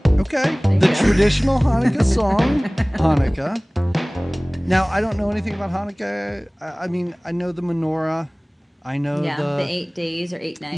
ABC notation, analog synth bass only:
X:1
M:4/4
L:1/16
Q:1/4=77
K:Gphr
V:1 name="Analog synth bass" clef=bass
G,,, z2 G,, z G,,,3 C,2 C,, C,, C,, z2 E,, | F,,, z2 F,, z F,,,3 E,,,2 F,,, F,,3 z2 | G,,, z2 G,, z G,,,3 C,2 C,, C,, C,, z2 E,, |]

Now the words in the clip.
Okay. There the traditional Hanukkah song, Hanukkah. Now, I don't know anything about Hanukkah. I, I mean, I know the menorah. I know yeah, the, the, eight days or eight nights.